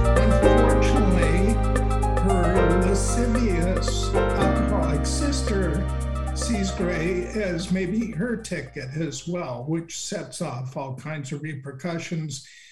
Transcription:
Already playing: sub bass A#1, grand piano A#2 A#3 G4 A#4 D5, analog synth pad A#3 G4 D5
0.04 grand piano D5, high agogo, shaker
0.16 grand piano C5, cross-stick, shaker
0.31 grand piano D5, high agogo, shaker
0.42 sub bass G#1, grand piano G#3 D#4 G4 C5, analog synth pad G#3 C4 G4, shaker
0.57 high agogo, shaker
0.69 shaker
0.85 shaker
0.96 high agogo, low woodblock, shaker
1.11 shaker
1.22 cross-stick, high agogo, shaker
1.37 shaker
1.49 shaker
1.64 high agogo, shaker
1.76 cross-stick, shaker
1.91 high agogo, shaker
2.02 grand piano G#5, shaker
2.17 cross-stick, high agogo, shaker
2.29 grand piano F5, shaker
2.43 grand piano D#5, high agogo, shaker
2.54 sub bass G1, grand piano G3 F4 A4 A#4 C5, analog synth pad G3 A#3 F4, shaker
2.70 high agogo, shaker
2.82 shaker
2.97 shaker
3.08 high agogo, shaker
3.23 shaker
3.35 cross-stick, high agogo, shaker
3.50 shaker
3.62 shaker
3.76 cross-stick, high agogo, shaker
3.88 cross-stick, shaker
4.03 high agogo, shaker
4.13 grand piano G3 F4 A4 A#4 C5, low woodblock, shaker
4.29 high agogo, shaker
4.40 sub bass C2, grand piano C3 A#3 D#4 D5, analog synth pad C3 A#3 D#4 D5, cross-stick, shaker
4.56 high agogo, shaker
4.68 shaker
4.82 high agogo, shaker
4.94 shaker
5.10 shaker
5.21 high agogo, shaker
5.36 shaker
5.47 cross-stick, high agogo, shaker
5.62 shaker
5.74 shaker
5.89 high agogo, shaker
6.01 shaker
6.15 high agogo, shaker
6.27 low woodblock, shaker
6.42 grand piano D5, cross-stick, high agogo, shaker
6.54 grand piano F5, shaker
6.68 grand piano D#5, high agogo, shaker
6.79 sub bass A#1, grand piano A#2 A#3 G4 C5, analog synth pad G4, shaker
6.89 grand piano D5
6.94 high agogo, shaker
7.06 shaker
7.22 shaker
7.33 high agogo, shaker
7.48 shaker
7.60 cross-stick, high agogo, shaker
7.74 shaker
7.86 shaker
8.01 cross-stick, high agogo, shaker
8.13 cross-stick, shaker
8.28 high agogo, shaker
8.39 low woodblock, shaker
8.54 grand piano D5, high agogo, shaker
8.66 grand piano F5, cross-stick, shaker
8.81 grand piano D5, high agogo, shaker
8.91 sub bass G#1, grand piano G#3 D#4 G4 C5, analog synth pad G#3 C4, shaker
9.07 high agogo, shaker
9.19 shaker
9.34 shaker
9.46 high agogo, shaker
9.61 shaker
9.72 high agogo, shaker
9.87 shaker
9.99 shaker
10.13 high agogo, shaker
10.26 grand piano D#5, shaker
10.40 high agogo, shaker
10.51 grand piano G#3 D#4 G4 B4 G5, low woodblock, shaker
10.60 grand piano C5
10.66 high agogo, shaker
10.79 grand piano A#5, shaker
10.93 high agogo, shaker

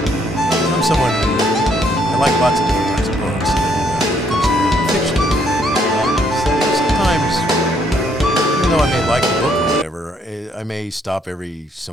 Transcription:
0.06 picked electric bass A1, tonewheel organ C#4 E4 G4 B4, kick, open hi-hat
0.33 picked electric bass A1
0.38 harmonica A5
0.48 picked electric bass E2, harmonica E5, snare, open hi-hat
0.66 harmonica C5
0.77 picked electric bass A1
0.82 harmonica A5
0.94 picked electric bass G2, harmonica A5, kick, open hi-hat
1.10 harmonica E5
1.23 picked electric bass A2, harmonica C5, kick
1.38 harmonica A5, snare, open hi-hat
1.55 harmonica A5
1.66 picked electric bass A1, kick
1.71 harmonica E5
1.81 picked electric bass A1, harmonica C5, kick, open hi-hat
1.99 harmonica A5
2.08 picked electric bass A1
2.14 harmonica A5
2.24 picked electric bass E2, snare, open hi-hat
2.54 picked electric bass A1
2.69 picked electric bass G2, kick, open hi-hat
2.97 picked electric bass A2, kick
3.13 picked electric bass C2, kick
3.27 mid tom
3.40 harmonica A5, mid tom
3.49 kick
3.56 picked electric bass E1, tonewheel organ G#3 D4 F#4 B4, kick, open hi-hat
3.85 picked electric bass E1
4.00 picked electric bass B1, snare, open hi-hat
4.29 picked electric bass E1, harmonica C#6
4.44 picked electric bass D2, harmonica B5, kick, open hi-hat
4.72 picked electric bass E2, kick
4.88 snare, open hi-hat
5.16 picked electric bass E1, harmonica D6, kick
5.31 picked electric bass D2, tonewheel organ E4 F#4 A4 C5, harmonica C6, kick, open hi-hat
5.46 harmonica A5
5.59 picked electric bass D2, harmonica D6
5.74 picked electric bass A2, harmonica C6, snare, open hi-hat
5.90 harmonica A5
6.02 picked electric bass D2, harmonica D6
6.17 picked electric bass C3, harmonica C6, kick, open hi-hat
6.31 harmonica A5
6.46 picked electric bass D3, harmonica A5, kick
6.60 snare, open hi-hat
6.89 picked electric bass D2, kick
7.03 picked electric bass A1, tonewheel organ E4 G4 B4 C#5, kick, open hi-hat
7.34 picked electric bass A1
7.48 picked electric bass E2, snare, open hi-hat
7.77 picked electric bass A1
7.90 picked electric bass C3, tonewheel organ E4 F#4 A4 C5, kick, open hi-hat
8.20 picked electric bass D3, harmonica D6, kick
8.35 snare, open hi-hat
8.63 picked electric bass D2, kick
8.69 harmonica C6
8.78 picked electric bass E1, tonewheel organ D4 F#4 G#4 B4, kick, open hi-hat
8.83 harmonica G5
8.97 harmonica E5
9.07 picked electric bass E1
9.22 picked electric bass B1, snare, open hi-hat
9.41 harmonica D5
9.51 picked electric bass E1
9.66 picked electric bass D2, snare

